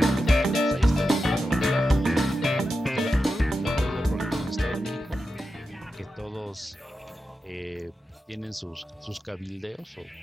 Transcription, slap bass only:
0, 0, Header, 1, 3, 480
1, 0, Start_track
1, 0, Tempo, 537153
1, 1459, Time_signature, 4, 2, 24, 8
1, 7949, End_track
2, 0, Start_track
2, 0, Title_t, "Slap bass"
2, 0, Program_c, 0, 36
2, 25, Note_on_c, 0, 36, 95
2, 132, Note_off_c, 0, 36, 0
2, 257, Note_on_c, 0, 48, 86
2, 368, Note_off_c, 0, 48, 0
2, 741, Note_on_c, 0, 31, 81
2, 937, Note_off_c, 0, 31, 0
2, 1113, Note_on_c, 0, 34, 87
2, 1200, Note_off_c, 0, 34, 0
2, 1356, Note_on_c, 0, 35, 81
2, 1441, Note_off_c, 0, 35, 0
2, 1462, Note_on_c, 0, 36, 113
2, 1768, Note_off_c, 0, 36, 0
2, 1838, Note_on_c, 0, 40, 77
2, 1923, Note_off_c, 0, 40, 0
2, 1946, Note_on_c, 0, 36, 96
2, 2053, Note_off_c, 0, 36, 0
2, 2182, Note_on_c, 0, 48, 83
2, 2291, Note_off_c, 0, 48, 0
2, 2550, Note_on_c, 0, 48, 104
2, 2638, Note_off_c, 0, 48, 0
2, 2794, Note_on_c, 0, 36, 82
2, 2881, Note_off_c, 0, 36, 0
2, 3037, Note_on_c, 0, 39, 96
2, 3122, Note_off_c, 0, 39, 0
2, 3274, Note_on_c, 0, 28, 80
2, 3361, Note_off_c, 0, 28, 0
2, 3376, Note_on_c, 0, 29, 108
2, 3685, Note_off_c, 0, 29, 0
2, 3752, Note_on_c, 0, 33, 68
2, 3839, Note_off_c, 0, 33, 0
2, 3858, Note_on_c, 0, 29, 84
2, 3969, Note_off_c, 0, 29, 0
2, 4104, Note_on_c, 0, 41, 79
2, 4213, Note_off_c, 0, 41, 0
2, 4581, Note_on_c, 0, 36, 87
2, 4777, Note_off_c, 0, 36, 0
2, 4956, Note_on_c, 0, 39, 84
2, 5042, Note_off_c, 0, 39, 0
2, 5192, Note_on_c, 0, 28, 90
2, 5300, Note_off_c, 0, 28, 0
2, 5300, Note_on_c, 0, 29, 110
2, 5607, Note_off_c, 0, 29, 0
2, 5673, Note_on_c, 0, 33, 78
2, 5760, Note_off_c, 0, 33, 0
2, 5774, Note_on_c, 0, 29, 86
2, 5886, Note_off_c, 0, 29, 0
2, 6010, Note_on_c, 0, 41, 89
2, 6123, Note_off_c, 0, 41, 0
2, 6389, Note_on_c, 0, 41, 102
2, 6477, Note_off_c, 0, 41, 0
2, 6629, Note_on_c, 0, 29, 89
2, 6717, Note_off_c, 0, 29, 0
2, 6875, Note_on_c, 0, 31, 86
2, 6960, Note_off_c, 0, 31, 0
2, 7109, Note_on_c, 0, 28, 86
2, 7196, Note_off_c, 0, 28, 0
2, 7949, End_track
3, 0, Start_track
3, 0, Title_t, "Muted slap bass strokes"
3, 633, Note_on_c, 9, 29, 48
3, 723, Note_off_c, 9, 29, 0
3, 2421, Note_on_c, 9, 29, 47
3, 2511, Note_off_c, 9, 29, 0
3, 4476, Note_on_c, 9, 29, 50
3, 4565, Note_off_c, 9, 29, 0
3, 6255, Note_on_c, 9, 29, 44
3, 6345, Note_off_c, 9, 29, 0
3, 6731, Note_on_c, 9, 29, 52
3, 6820, Note_off_c, 9, 29, 0
3, 7949, End_track
0, 0, End_of_file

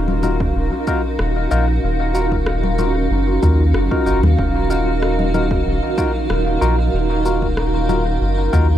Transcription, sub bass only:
0, 0, Header, 1, 2, 480
1, 0, Start_track
1, 0, Key_signature, -6, "minor"
1, 0, Tempo, 638298
1, 1377, Time_signature, 4, 2, 24, 8
1, 6601, End_track
2, 0, Start_track
2, 0, Title_t, "Sub bass"
2, 0, Program_c, 0, 38
2, 0, Note_on_c, 0, 27, 91
2, 394, Note_off_c, 0, 27, 0
2, 414, Note_on_c, 0, 27, 90
2, 526, Note_off_c, 0, 27, 0
2, 895, Note_on_c, 0, 27, 86
2, 1108, Note_off_c, 0, 27, 0
2, 1137, Note_on_c, 0, 34, 78
2, 1350, Note_off_c, 0, 34, 0
2, 1378, Note_on_c, 0, 27, 96
2, 2315, Note_off_c, 0, 27, 0
2, 2334, Note_on_c, 0, 30, 103
2, 2548, Note_off_c, 0, 30, 0
2, 2577, Note_on_c, 0, 39, 95
2, 2809, Note_off_c, 0, 39, 0
2, 2813, Note_on_c, 0, 30, 88
2, 2926, Note_off_c, 0, 30, 0
2, 3051, Note_on_c, 0, 30, 84
2, 3165, Note_off_c, 0, 30, 0
2, 3178, Note_on_c, 0, 39, 96
2, 3281, Note_off_c, 0, 39, 0
2, 3296, Note_on_c, 0, 27, 97
2, 4235, Note_off_c, 0, 27, 0
2, 4251, Note_on_c, 0, 27, 94
2, 4365, Note_off_c, 0, 27, 0
2, 4734, Note_on_c, 0, 27, 87
2, 4948, Note_off_c, 0, 27, 0
2, 4972, Note_on_c, 0, 34, 74
2, 5187, Note_off_c, 0, 34, 0
2, 5211, Note_on_c, 0, 27, 97
2, 6152, Note_off_c, 0, 27, 0
2, 6172, Note_on_c, 0, 30, 100
2, 6387, Note_off_c, 0, 30, 0
2, 6415, Note_on_c, 0, 39, 95
2, 6601, Note_off_c, 0, 39, 0
2, 6601, End_track
0, 0, End_of_file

